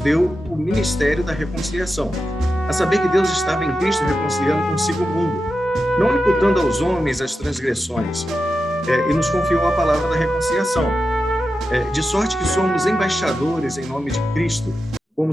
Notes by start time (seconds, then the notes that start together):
Already playing: D2 D3 F#3 C4 D#4
0.45 A1
0.71 G1 F#3, brush sweep, snare
0.77 B3
0.82 D4
1.57 snare, hi-hat pedal
2.12 F#3 B3 D4, snare
2.17 F#4
2.39 D2, brush sweep, snare
3.24 snare, hi-hat pedal
3.79 A4, snare
4.04 F#2 F#3, brush sweep, snare
4.09 C4 E4 G#4
4.91 A4, snare, hi-hat pedal
5.46 A#1
5.51 B4
5.75 B1, brush sweep, snare
6.29 A3
6.35 D#4
6.41 G4
6.59 snare, hi-hat pedal
7.15 muted upright bass stroke
7.42 E2, brush sweep, snare
7.97 E3
8.01 A3 D4
8.08 G4
8.27 D5, snare, hi-hat pedal
8.83 snare
8.87 C5
9.11 B1, brush sweep, snare
9.15 D5
9.93 snare, hi-hat pedal
9.98 B4
10.49 muted upright bass stroke, snare
10.75 B1 B3 D4, brush sweep
10.81 A4 C#5
11.40 B4
11.46 A4
11.53 G#4
11.58 A4, snare, hi-hat pedal
11.65 G#4
12.22 F#4
12.43 E2 E3 D4, brush sweep, snare
12.47 G#4 C#5
13.27 snare, hi-hat pedal
13.82 snare
14.10 A1 A3 C#4, brush sweep, snare
14.15 B4
14.93 snare, hi-hat pedal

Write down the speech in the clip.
deu o ministério da reconciliação. A saber que Deus estava em Cristo reconciliando consigo o mundo, não imputando aos homens as transgressões, é, e nos confiou a palavra da reconciliação. É, de sorte que somos embaixadores em nome de Cristo, como